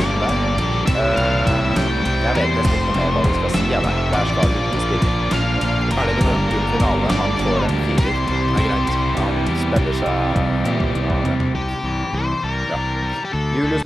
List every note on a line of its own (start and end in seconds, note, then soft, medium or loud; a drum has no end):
0.00 0.27 G1 medium
0.00 0.87 G2 medium
0.00 0.26 D3 medium
0.00 0.26 G3 medium
0.00 0.26 A#3 medium
0.00 0.27 D4 medium
0.00 0.56 G4 medium
0.00 0.82 D5 loud
0.27 0.57 G1 medium
0.27 0.56 D3 medium
0.27 0.56 G3 medium
0.27 0.56 A#3 medium
0.27 0.55 D4 medium
0.27 ride medium
0.56 0.86 A#1 medium
0.56 0.85 D3 medium
0.56 0.85 G3 medium
0.56 0.86 A#3 medium
0.56 0.87 D4 medium
0.56 0.85 G4 medium
0.56 ride medium
0.86 1.16 C2 medium
0.86 1.16 C3 medium
0.86 1.46 E3 loud
0.86 1.16 G3 medium
0.86 1.15 C4 medium
0.86 1.14 E4 medium
0.86 1.16 E5 loud
0.86 kick loud
0.86 ride loud
1.16 1.45 C2 medium
1.16 1.44 C3 medium
1.16 1.44 G3 medium
1.16 1.45 C4 medium
1.16 1.46 E4 medium
1.16 1.44 F5 loud
1.16 ride medium
1.46 1.75 C2 medium
1.46 1.75 C3 medium
1.46 1.77 E3 medium
1.46 1.75 G3 medium
1.46 1.74 C4 medium
1.46 1.73 E4 medium
1.46 1.77 E5 medium
1.46 kick medium
1.46 ride medium
1.75 2.04 C2 medium
1.75 2.02 C3 medium
1.75 2.64 E3 medium
1.75 2.03 G3 medium
1.75 2.03 C4 medium
1.75 2.04 E4 medium
1.75 2.37 G5 loud
1.75 snare loud
1.75 ride loud
2.04 2.34 C2 medium
2.04 2.34 C3 medium
2.04 2.33 G3 medium
2.04 2.33 C4 medium
2.04 2.33 E4 medium
2.04 ride medium
2.34 2.67 E2 medium
2.34 2.62 C3 medium
2.34 2.63 G3 medium
2.34 2.63 C4 medium
2.34 2.64 E4 medium
2.34 3.57 C5 loud
2.34 ride medium
2.63 2.93 F1 medium
2.63 3.54 F2 medium
2.63 2.94 C3 medium
2.63 2.93 F3 medium
2.63 2.93 A3 medium
2.63 2.92 C4 medium
2.63 kick loud
2.63 crash loud
2.68 3.27 F4 loud
2.94 3.23 F1 medium
2.94 3.22 C3 medium
2.94 3.22 F3 medium
2.94 3.22 A3 medium
2.94 3.23 C4 medium
2.94 ride medium
3.23 3.52 F1 medium
3.23 3.53 C3 medium
3.23 3.52 F3 medium
3.23 3.52 A3 medium
3.23 3.52 C4 medium
3.23 kick medium
3.23 ride medium
3.27 3.53 F4 medium
3.53 3.82 F1 medium
3.53 4.42 F2 medium
3.53 3.81 C3 medium
3.53 3.82 F3 medium
3.53 3.82 A3 medium
3.53 3.83 C4 medium
3.53 4.12 F4 medium
3.53 4.13 E5 loud
3.53 snare loud
3.53 ride medium
3.82 4.12 F1 medium
3.82 4.12 C3 medium
3.82 4.12 F3 medium
3.82 4.12 A3 medium
3.82 4.11 C4 medium
3.82 ride medium
4.12 4.42 A1 medium
4.12 4.42 C3 medium
4.12 4.42 F3 medium
4.12 4.42 A3 medium
4.12 4.42 C4 medium
4.12 4.44 F4 medium
4.12 5.33 D5 loud
4.12 ride medium
4.42 4.71 A#1 loud
4.42 4.71 A#2 medium
4.42 5.00 D3 medium
4.42 4.71 F3 medium
4.42 4.71 A#3 medium
4.42 4.70 D4 loud
4.42 5.04 F4 loud
4.42 kick loud
4.42 ride loud
4.71 5.01 A#1 medium
4.71 5.00 A#2 medium
4.71 5.01 F3 medium
4.71 5.01 A#3 medium
4.71 5.01 D4 medium
4.71 ride medium
5.01 5.30 A#1 medium
5.01 5.31 A#2 medium
5.01 5.32 D3 medium
5.01 5.31 F3 medium
5.01 5.31 A#3 medium
5.01 5.31 D4 medium
5.01 5.29 F4 medium
5.01 kick medium
5.01 ride medium
5.31 5.60 A#1 medium
5.31 5.60 A#2 medium
5.31 6.19 D3 medium
5.31 5.60 F3 medium
5.31 5.60 A#3 medium
5.31 5.61 D4 medium
5.31 5.89 F4 medium
5.31 5.93 F5 loud
5.31 snare loud
5.31 ride loud
5.61 5.89 A#1 medium
5.61 5.90 A#2 medium
5.61 5.90 F3 medium
5.61 5.89 A#3 medium
5.61 5.89 D4 medium
5.61 ride medium
5.90 6.19 F#1 medium
5.90 6.19 A#2 medium
5.90 6.19 F3 medium
5.90 6.19 A#3 medium
5.90 6.19 D4 medium
5.90 6.18 F4 medium
5.90 7.13 A#4 medium
5.90 ride medium
6.19 6.49 G1 medium
6.19 7.09 G2 loud
6.19 6.49 D3 medium
6.19 6.48 G3 medium
6.19 6.48 A#3 loud
6.19 6.48 D4 loud
6.19 6.81 G4 loud
6.19 kick loud
6.19 ride loud
6.49 6.78 G1 medium
6.49 6.77 D3 medium
6.49 6.78 G3 medium
6.49 6.78 A#3 medium
6.49 6.78 D4 medium
6.49 ride medium
6.78 7.08 G1 medium
6.78 7.09 D3 medium
6.78 7.08 G3 medium
6.78 7.07 A#3 medium
6.78 7.07 D4 medium
6.78 7.08 G4 medium
6.78 kick medium
6.78 ride medium
7.08 7.38 G1 medium
7.08 7.97 G2 medium
7.08 7.36 D3 medium
7.08 7.37 G3 medium
7.08 7.38 A#3 medium
7.08 7.38 D4 medium
7.08 7.68 G4 medium
7.08 7.65 D5 medium
7.08 snare loud
7.08 ride medium
7.38 7.67 G1 medium
7.38 7.68 D3 medium
7.38 7.68 G3 medium
7.38 7.67 A#3 medium
7.38 7.66 D4 medium
7.38 ride medium
7.68 7.97 D2 medium
7.68 7.97 D3 medium
7.68 7.97 G3 medium
7.68 7.98 A#3 medium
7.68 7.98 D4 medium
7.68 8.00 G4 medium
7.68 ride medium
7.98 8.26 C2 medium
7.98 8.27 C3 medium
7.98 8.55 E3 loud
7.98 8.27 G3 loud
7.98 8.26 C4 medium
7.98 8.26 E4 medium
7.98 8.58 G4 loud
7.98 9.13 C5 loud
7.98 kick loud
7.98 ride loud
8.27 8.57 C2 medium
8.27 8.56 C3 medium
8.27 8.56 G3 medium
8.27 8.57 C4 medium
8.27 8.57 E4 medium
8.27 ride medium
8.57 8.86 C2 medium
8.57 8.87 C3 medium
8.57 8.88 E3 medium
8.57 8.87 G3 medium
8.57 8.86 C4 medium
8.57 8.86 E4 medium
8.57 8.85 G4 medium
8.57 kick medium
8.57 ride medium
8.86 9.16 C2 medium
8.86 9.16 C3 medium
8.86 9.75 E3 medium
8.86 9.17 G3 medium
8.86 9.17 C4 medium
8.86 9.17 E4 medium
8.86 9.44 G4 medium
8.86 ride medium
9.17 9.45 C2 medium
9.17 9.46 C3 medium
9.17 9.46 G3 medium
9.17 9.45 C4 medium
9.17 9.45 E4 medium
9.17 ride medium
9.45 9.75 E2 medium
9.45 9.74 C3 medium
9.45 9.75 G3 medium
9.45 9.76 C4 medium
9.45 9.76 E4 medium
9.45 9.74 G4 medium
9.45 ride medium
9.75 10.02 C2 medium
9.75 10.63 C3 medium
9.75 10.64 E3 medium
9.75 10.64 G3 medium
9.75 10.64 C4 medium
9.75 10.64 E4 medium
9.75 10.63 G4 medium
9.75 kick loud
9.75 closed hi-hat medium
10.06 10.32 C2 medium
10.06 closed hi-hat medium
10.36 10.61 C2 medium
10.36 kick medium
10.36 closed hi-hat medium
10.64 10.91 A#2 medium
10.64 11.54 C3 medium
10.64 11.53 E3 medium
10.64 11.53 G3 medium
10.64 11.53 C4 medium
10.64 11.53 E4 medium
10.64 11.52 G4 medium
10.64 closed hi-hat medium
10.64 high tom medium
10.80 kick medium
10.95 11.21 C2 medium
10.95 closed hi-hat medium
11.10 kick medium
11.24 11.50 C3 medium
11.24 closed hi-hat medium
11.24 floor tom medium
11.40 floor tom medium
11.54 11.73 C2 medium
11.54 13.03 C3 medium
11.54 12.16 G4 medium
11.83 12.02 C2 medium
11.83 12.13 E3 medium
12.13 12.32 C2 medium
12.13 13.32 E3 soft
12.13 12.42 C5 medium
12.43 12.62 C2 medium
12.43 13.01 G3 medium
12.43 13.24 A#4 medium
12.72 13.11 C2 medium
12.72 13.32 D4 soft
13.02 13.33 G3 medium
13.25 13.32 G4 medium
13.32 13.52 D2 medium
13.32 13.83 D3 medium
13.32 13.83 A4 medium
13.63 13.82 D2 medium
13.63 13.83 A3 soft